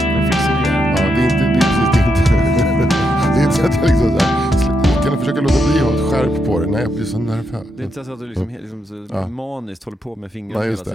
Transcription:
Already playing: picked electric bass D2, ambient pad C3 G3 B3 E4, clean electric guitar E4
0.00 closed hi-hat
0.17 picked electric bass D2
0.32 clean electric guitar G4, snare, closed hi-hat
0.64 picked electric bass D2, clean electric guitar D4, closed hi-hat
0.96 clean electric guitar E4, closed hi-hat
1.29 picked electric bass D2, closed hi-hat
1.61 clean electric guitar G4, snare, closed hi-hat
1.93 picked electric bass C2, clean electric guitar E4, kick, closed hi-hat
2.25 picked electric bass D2, clean electric guitar E4, kick, closed hi-hat
2.59 closed hi-hat
2.75 picked electric bass D2
2.90 clean electric guitar G4, snare, closed hi-hat
3.22 picked electric bass D2, clean electric guitar D4, closed hi-hat
3.55 clean electric guitar E4, closed hi-hat
3.88 picked electric bass D2, kick, closed hi-hat
4.19 clean electric guitar G4, snare, closed hi-hat
4.52 picked electric bass C2, clean electric guitar E4, kick, closed hi-hat
4.84 picked electric bass D2, ambient pad D3 F#3 A3 E4, clean electric guitar D4 F#4, kick, snare
4.92 clean electric guitar A4 D5
5.48 picked electric bass D2, clean electric guitar D4, kick, crash
5.52 clean electric guitar F#4
5.56 clean electric guitar A4 D5

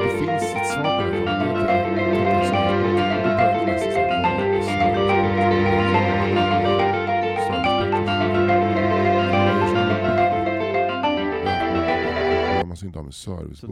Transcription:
Already playing: cello G2, violin section F4 A#4
0.01 clean electric guitar A#4
0.11 french horn F4, vibraphone F4, clean electric guitar A4
0.28 clean electric guitar A#4, xylophone F5
0.40 french horn F4, vibraphone A4, clean electric guitar A4
0.55 clean electric guitar A#4, xylophone G5
0.69 vibraphone C4, clean electric guitar F5
0.84 cello G2, french horn F4, violin section F4 C5, clean electric guitar D5, xylophone G5
0.98 vibraphone F4, clean electric guitar G4
1.13 french horn F4, clean electric guitar A4
1.26 vibraphone D4, clean electric guitar F5
1.40 french horn F4, clean electric guitar A4, xylophone E5
1.54 vibraphone F4, clean electric guitar E5
1.68 clean electric guitar C5, xylophone F5
1.73 french horn F4
1.82 vibraphone E4, clean electric guitar A4
1.97 clean electric guitar C5, xylophone E5
2.02 french horn F4
2.11 vibraphone G4, clean electric guitar A4
2.25 clean electric guitar C5, xylophone F5
2.32 french horn F4
2.39 vibraphone C4, clean electric guitar F5
2.53 clean electric guitar D5, xylophone G5
2.61 french horn F4
2.68 vibraphone F4, clean electric guitar G4
2.84 clean electric guitar A4
2.91 french horn F4
2.96 vibraphone D4, clean electric guitar F5
3.10 clean electric guitar A4, xylophone E5
3.20 french horn F4
3.24 vibraphone F4, clean electric guitar E5
3.39 clean electric guitar C5, xylophone F5
3.51 vibraphone E4, french horn F4, clean electric guitar A4
3.67 clean electric guitar C5, xylophone E5
3.81 french horn F4, vibraphone G4, clean electric guitar A4
3.95 clean electric guitar C5, xylophone F5
4.09 vibraphone C4, clean electric guitar F5
4.23 cello G2, violin section F4 A#4, french horn F4, clean electric guitar C5, xylophone A5
4.38 vibraphone G4, clean electric guitar G4
4.53 french horn F4, clean electric guitar A4
4.66 vibraphone D4, clean electric guitar F5
4.80 french horn F4, clean electric guitar A4, xylophone F5
4.94 vibraphone G4, clean electric guitar D5
5.09 french horn F4, clean electric guitar A#4, xylophone G5
5.23 vibraphone F4, clean electric guitar A4
5.37 clean electric guitar A#4, xylophone F5
5.42 french horn F4
5.51 clean electric guitar A4, vibraphone A4
5.65 clean electric guitar A#4, xylophone G5
5.71 french horn F4
5.79 vibraphone C4, clean electric guitar F5
5.94 clean electric guitar C5, xylophone A5
6.02 french horn F4
6.08 clean electric guitar G4, vibraphone G4
6.22 clean electric guitar A4
6.31 french horn F4
6.36 vibraphone D4, clean electric guitar F5
6.51 clean electric guitar A4, xylophone F5
6.60 french horn F4
6.65 vibraphone G4, clean electric guitar D5
6.79 clean electric guitar A#4, xylophone G5
6.90 french horn F4, vibraphone F4, clean electric guitar A4
7.07 clean electric guitar A#4, xylophone F5
7.19 french horn F4, vibraphone A4, clean electric guitar A4
7.36 clean electric guitar A#4, xylophone G5
7.50 vibraphone C4, clean electric guitar F5
7.64 cello G2, violin section F4 C5, french horn F4, clean electric guitar D5, xylophone G5
7.78 vibraphone F4, clean electric guitar G4
7.92 french horn F4, clean electric guitar A4, xylophone A5
8.06 vibraphone D4, clean electric guitar F5
8.20 french horn F4, clean electric guitar A4, xylophone E5
8.34 vibraphone F4, clean electric guitar E5
8.48 clean electric guitar C5, xylophone F5
8.53 french horn F4
8.62 vibraphone E4, clean electric guitar A4
8.76 clean electric guitar C5, xylophone E5
8.82 french horn F4
8.90 vibraphone G4, clean electric guitar A4
9.05 clean electric guitar C5, xylophone F5
9.11 french horn F4
9.19 vibraphone C4, clean electric guitar F5
9.33 clean electric guitar D5, xylophone G5
9.41 french horn F4
9.47 vibraphone F4, clean electric guitar G4
9.61 clean electric guitar A4, xylophone A5
9.70 french horn F4
9.75 vibraphone D4, clean electric guitar F5
9.90 clean electric guitar A4, xylophone E5
10.00 french horn F4
10.04 vibraphone F4, clean electric guitar E5
10.18 clean electric guitar C5, xylophone F5
10.30 vibraphone E4, french horn F4, clean electric guitar A4
10.46 clean electric guitar C5, xylophone E5
10.59 french horn F4, vibraphone G4, clean electric guitar A4
10.74 clean electric guitar C5, xylophone F5
10.89 vibraphone C4, clean electric guitar F5
11.03 cello E2, vibraphone D4, violin section E4 D5, french horn G4, clean electric guitar D5, xylophone A5
11.17 clean electric guitar G4
11.32 french horn G4, vibraphone A4, clean electric guitar A4
11.46 clean electric guitar G5
11.60 vibraphone E4, french horn G4, clean electric guitar A4, xylophone E5
11.75 clean electric guitar E5
11.88 french horn G4, vibraphone A4, clean electric guitar B4, xylophone G5
12.02 clean electric guitar A4
12.16 vibraphone G4, clean electric guitar B4, xylophone E5
12.20 french horn G4
12.31 clean electric guitar A4
12.45 vibraphone B4, clean electric guitar B4, xylophone G5
12.51 french horn G4

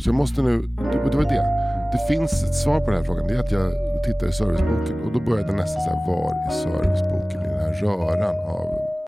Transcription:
0.05 upright bass A#1
0.78 grand piano G#3 C4
0.84 grand piano D4 F4, vibraphone D5
0.89 grand piano A#4
1.19 upright bass G#1
1.24 vibraphone F5
1.98 vibraphone D5
2.32 upright bass F1
3.51 vibraphone D5
4.56 upright bass D#2, grand piano F#3 C#4
4.61 grand piano D#4
4.67 grand piano A#4
5.38 vibraphone D#5
5.76 vibraphone F#5
6.47 grand piano C#4 D#4 F#4, vibraphone D#5
6.83 upright bass F#2
8.01 vibraphone D#5
8.72 muted upright bass stroke

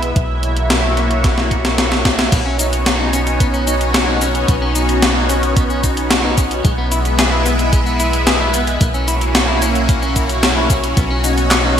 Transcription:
Already playing: analog synth bass B1, analog synth pad G#3 B3 E4 B4 E5
0.03 closed hi-hat
0.16 analog synth bass B1, analog synth pad A#3 F#4 C#5, kick, closed hi-hat
0.43 closed hi-hat
0.57 closed hi-hat
0.70 snare, closed hi-hat
0.97 snare, closed hi-hat
1.11 closed hi-hat
1.24 kick, snare, closed hi-hat
1.38 snare
1.51 kick, closed hi-hat
1.65 snare, closed hi-hat
1.78 snare, closed hi-hat
1.92 snare
2.05 kick, snare, closed hi-hat
2.19 snare, closed hi-hat
2.32 analog synth bass B1, clean electric guitar B3, analog synth pad B3 C#4 D#4 F#4 C#5, kick, closed hi-hat, crash, shaker
2.46 clean electric guitar C#4
2.59 clean electric guitar D#4, closed hi-hat, shaker
2.73 closed hi-hat, shaker
2.86 clean electric guitar F#4, snare, closed hi-hat, shaker
3.00 clean electric guitar D#4
3.13 clean electric guitar C#4, closed hi-hat, shaker
3.27 closed hi-hat, shaker
3.40 clean electric guitar B3, kick, closed hi-hat, shaker
3.54 clean electric guitar C#4, shaker
3.67 clean electric guitar D#4, closed hi-hat, shaker
3.81 closed hi-hat, shaker
3.94 clean electric guitar F#4, snare, closed hi-hat, shaker
4.08 clean electric guitar D#4
4.21 clean electric guitar C#4, closed hi-hat, shaker
4.35 closed hi-hat, shaker
4.48 analog synth bass B1, clean electric guitar B3, kick, closed hi-hat, shaker
4.62 clean electric guitar C#4
4.75 clean electric guitar D#4, closed hi-hat, shaker
4.89 closed hi-hat, shaker
5.02 clean electric guitar F#4, snare, closed hi-hat, shaker
5.16 clean electric guitar D#4
5.29 clean electric guitar C#4, closed hi-hat, shaker
5.43 closed hi-hat, shaker
5.56 clean electric guitar B3, kick, closed hi-hat, shaker
5.70 clean electric guitar C#4, shaker
5.84 clean electric guitar D#4, kick, closed hi-hat, shaker
5.97 closed hi-hat, shaker
6.11 clean electric guitar F#4, snare, closed hi-hat, shaker
6.24 clean electric guitar D#4
6.38 clean electric guitar C#4, kick, closed hi-hat, shaker
6.51 closed hi-hat, shaker
6.65 analog synth bass B1, clean electric guitar G#3, analog synth pad G#3 E4 B4 E5, kick, closed hi-hat, shaker
6.78 clean electric guitar B3
6.92 clean electric guitar E4, closed hi-hat, shaker
7.05 closed hi-hat, shaker
7.19 clean electric guitar G#4, snare, closed hi-hat, shaker
7.32 clean electric guitar E4
7.46 clean electric guitar B3, closed hi-hat, shaker
7.59 closed hi-hat, shaker
7.73 clean electric guitar G#3, kick, closed hi-hat, shaker
7.86 clean electric guitar B3, shaker
8.00 clean electric guitar E4, closed hi-hat, shaker
8.13 closed hi-hat, shaker
8.27 clean electric guitar G#4, snare, closed hi-hat, shaker
8.40 clean electric guitar E4
8.54 clean electric guitar B3, closed hi-hat, shaker
8.67 closed hi-hat, shaker
8.81 analog synth bass B1, analog synth pad A#3 C#4 E4 F#4 C#5, clean electric guitar A#3, kick, closed hi-hat, shaker
8.94 clean electric guitar C#4, shaker
9.08 clean electric guitar E4, closed hi-hat, shaker
9.21 closed hi-hat, shaker
9.35 clean electric guitar F#4, snare, closed hi-hat, shaker
9.48 clean electric guitar E4
9.62 clean electric guitar C#4, closed hi-hat, shaker
9.75 closed hi-hat, shaker
9.89 clean electric guitar A#3, kick, closed hi-hat, shaker
10.02 clean electric guitar C#4, shaker
10.16 clean electric guitar E4, kick, closed hi-hat, shaker
10.29 closed hi-hat, shaker
10.43 clean electric guitar F#4, snare, closed hi-hat, shaker
10.56 clean electric guitar E4
10.70 clean electric guitar C#4, kick, closed hi-hat, shaker
10.84 closed hi-hat, shaker
10.97 analog synth bass B1, clean electric guitar B3, analog synth pad B3 D#4, kick, closed hi-hat, shaker
11.10 clean electric guitar C#4
11.24 clean electric guitar D#4, closed hi-hat, shaker
11.38 closed hi-hat, shaker
11.51 clean electric guitar F#4, snare, clap, closed hi-hat, shaker
11.65 clean electric guitar D#4

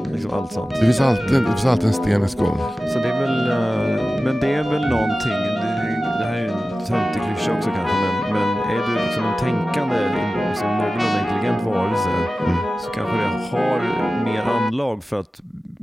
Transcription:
0.05 tuba D#2, kick
0.16 snare
0.28 euphonium G#3, trombone B3, snare
0.50 euphonium G#3, trombone B3, snare
0.70 tuba D#2, alto saxophone D#5, kick
0.83 snare
0.96 euphonium F#3, trombone A#3, alto saxophone B4, snare
1.07 snare
1.18 tuba A#1, alto saxophone A#4, snare
1.32 snare
1.44 euphonium F#3, trombone A#3, alto saxophone G#4, snare
1.56 snare
1.65 tuba F2, snare
1.80 snare
1.91 euphonium G#3, trombone B3, snare
2.03 snare
2.13 tuba B2, kick
2.26 snare
2.36 euphonium G#3, trombone B3, snare
2.56 euphonium G#3, trombone B3, snare
2.77 tuba D#2, alto saxophone D#5, kick
2.91 snare
3.03 euphonium F#3, trombone A#3, snare
3.14 snare
3.24 tuba A1, alto saxophone F5, snare
3.38 snare
3.50 euphonium F#3, trombone A#3, alto saxophone D#5, snare
3.60 snare
3.71 tuba G#1, alto saxophone D5, snare
3.84 snare
3.97 euphonium G#3, trombone B3, alto saxophone D#5, snare
4.07 snare
4.18 tuba D#2, alto saxophone D5, kick
4.29 snare
4.41 euphonium G#3, trombone B3, alto saxophone F5, snare
4.62 euphonium G#3, trombone B3, snare
4.83 tuba D#2, alto saxophone F#5, kick
4.95 snare
5.09 euphonium F#3, trombone A#3, alto saxophone F5, snare
5.19 snare
5.30 tuba A#1, alto saxophone D#5, snare
5.43 snare
5.55 euphonium F#3, trombone A#3, alto saxophone F5, snare
5.66 snare
5.77 tuba D#2, alto saxophone F#5, kick, snare
5.89 snare
6.03 euphonium F#3, trombone A#3, alto saxophone F5, snare
6.12 snare
6.23 tuba A#1, alto saxophone D5, kick
6.35 snare
6.47 euphonium F#3, trombone A#3, alto saxophone D#5, snare
6.57 snare
6.68 euphonium F#3, trombone A#3, snare
6.78 snare
6.89 tuba D#2, euphonium F#3, trombone A#3, alto saxophone D#4, trumpet F#4
7.15 euphonium F#3, trombone A#3, alto saxophone F4, trumpet G#4
7.35 tuba A1, euphonium F#3, trombone A#3, alto saxophone D#4, trumpet G#4
7.61 euphonium F#3, trombone A#3, alto saxophone F#4, trumpet A#4
7.82 tuba G#1, euphonium G#3, trombone B3, alto saxophone G#4, trumpet B4
8.07 euphonium G#3, trombone B3
8.20 alto saxophone B4, trumpet D#5
8.29 tuba D#2, euphonium G#3, trombone B3, alto saxophone G#4, trumpet B4
8.52 euphonium G#3, trombone B3, alto saxophone G#4, trumpet B4
8.73 euphonium G#3, trombone B3, alto saxophone A#4, trumpet D5
8.93 tuba D#2, euphonium F#3, trombone A#3, alto saxophone A#4, trumpet D#5
9.19 euphonium F#3, trombone A#3, alto saxophone G#4, trumpet B4
9.40 tuba E2, euphonium F#3, trombone A#3, alto saxophone F#4, trumpet A#4
9.66 euphonium F#3, trombone A#3, alto saxophone F#4, trumpet A#4
9.88 tuba F2, euphonium F3, trombone G#3, alto saxophone F4, trumpet G#4
10.13 euphonium F3, trombone G#3, alto saxophone F#4, trumpet A#4
10.34 tuba B2, euphonium F3, trombone G#3, alto saxophone F4, trumpet G#4
10.57 euphonium F3, trombone G#3, alto saxophone D#4, trumpet F#4
10.77 euphonium F3, trombone G#3, alto saxophone D4, trumpet F4
10.97 tuba D#2, euphonium F#3, trombone A#3, alto saxophone D#4, trumpet F#4
11.23 euphonium F#3, trombone A#3, alto saxophone F4, trumpet G#4
11.43 tuba A#1, euphonium F#3, trombone A#3, alto saxophone D#4, trumpet G#4
11.69 euphonium F#3, trombone A#3, alto saxophone F#4, trumpet A#4
11.90 tuba G#1, euphonium G#3, trombone B3, alto saxophone G#4, trumpet B4
12.16 euphonium G#3, trombone B3
12.27 alto saxophone B4, trumpet D#5
12.37 tuba D#2, euphonium G#3, trombone B3, alto saxophone G#4, trumpet B4
12.45 alto saxophone F#4, trumpet A#4
12.51 alto saxophone G#4, trumpet B4
12.61 euphonium G#3, trombone B3, alto saxophone G#4, trumpet B4
12.82 euphonium G#3, trombone B3, alto saxophone A#4, trumpet D5
13.02 tuba D#2, euphonium F#3, trombone A#3, alto saxophone F#4, trumpet A#4
13.28 euphonium F#3, trombone A#3
13.49 tuba D#2, euphonium F#3, trombone A#3
13.54 alto saxophone D#4, trumpet G#4
13.75 euphonium F#3, trombone A#3, alto saxophone F#4
13.80 trumpet A#4
13.96 tuba F2, euphonium G#3, trombone B3
14.00 alto saxophone F4, trumpet G#4
14.22 euphonium G#3, trombone B3, alto saxophone F#4, trumpet A#4
14.43 tuba B2, euphonium G#3, trombone B3, trumpet B4
14.47 alto saxophone G#4
14.66 euphonium G#3, trombone B3

